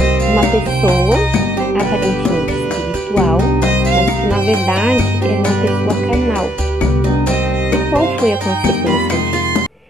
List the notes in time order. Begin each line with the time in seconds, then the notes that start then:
Already playing: C2 C3 D#3 C4
0.00 G3 C4 G4 D#5
0.20 F5, high conga, maracas
0.42 D#4, high bongo, high conga, claves, maracas
0.65 C2 C5 G5, high bongo, high conga, maracas
0.88 muted nylon-string guitar stroke, high bongo, high conga, maracas
1.11 D#4 D#5, high bongo, high conga, maracas
1.33 G1 D#3 G3 C4 G4, high bongo, low bongo, high conga, claves, maracas
1.56 D#3 G3 C4 G4 C5, high bongo, maracas
1.79 B2 D3 G3 B3 D4 G4 B4, high bongo, high conga, claves, maracas
2.02 G4, high conga, maracas
2.25 high bongo, high conga, maracas
2.29 B4
2.48 D2 D4 B4, high bongo, high conga, claves, maracas
2.70 muted nylon-string guitar stroke, high bongo, high conga, maracas
2.93 D2 G4, high bongo, high conga, maracas
3.16 C2 D3 G3 B3 G4, high bongo, low bongo, high conga, claves, maracas
3.39 D3 G3 B3 D#4 G4, high bongo, high conga, maracas
3.60 C3 D#3 G3 C4 G4 D#5, high bongo, maracas
3.85 F5, high conga, maracas
4.08 D#4, high bongo, high conga, claves, maracas
4.30 G2 C5 G5, high bongo, high conga, maracas
4.53 muted nylon-string guitar stroke, high bongo, high conga, maracas
4.76 D#4 D#5, high bongo, high conga
4.98 G2 D#3 G3 C4 G4, high bongo, low bongo, high conga, claves, maracas
5.21 D#3 G3 C4 G4 C5, high bongo, maracas
5.44 B2 D3 G3 B3 D4 G4 B4, high bongo, high conga, claves, maracas
5.67 G4, high conga
5.90 B4, high bongo, high conga, maracas
6.13 D2 D4 B4, high bongo, high conga, claves, maracas
6.35 muted nylon-string guitar stroke, high bongo, high conga, maracas
6.58 D2 G4, high bongo, high conga, maracas
6.81 C2 D3 G3 B3 G4, high bongo, low bongo, high conga, claves, maracas
7.04 D3 G3 B3 D#4 G4, high bongo, high conga, maracas
7.26 C3 D#3 G3 C4 G4, high bongo, high conga, maracas
7.30 D#5
7.50 D#5, high conga
7.72 D#4, high bongo, high conga, claves, maracas
7.95 G2 C5 F5, high bongo, high conga, maracas
8.18 G5, muted nylon-string guitar stroke, high bongo, high conga, maracas
8.41 D#4 G5, high bongo, high conga, maracas
8.63 F2 D#3 G3 C4 G4, high bongo, low bongo, high conga, claves, maracas
8.86 D#3 G3 C4 F4 G4 B5, high bongo, high conga, maracas
9.09 C3 D#3 G#3 C4 D#4 F4 C6, high bongo, high conga, claves, maracas
9.33 F4, high conga, maracas
9.55 high bongo, high conga, maracas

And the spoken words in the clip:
uma pessoa aparentemente espiritual, mas que na verdade era uma pessoa carnal. E qual foi a consequência disso?